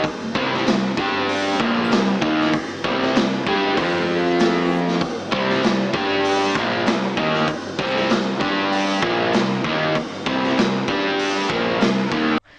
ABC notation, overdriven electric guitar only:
X:1
M:4/4
L:1/8
Q:1/4=97
K:Gdor
V:1 name="Overdriven electric guitar" clef=bass
z [C,G,C] [C,G,] [G,DG]2 [B,,F,B,] [C,G,] [_E,B,_E] | z [C,G,C] [C,G,] [G,DG] [F,CF]4 | z [C,G,C] [C,G,] [G,DG]2 [B,,F,B,] [C,G,] [_E,B,_E] | z [C,G,C] [C,G,] [G,DG]2 [B,,F,B,] [C,G,] [_E,B,_E] |
z [C,G,C] [C,G,] [G,DG]2 [B,,F,B,] [C,G,] [_E,B,_E] |]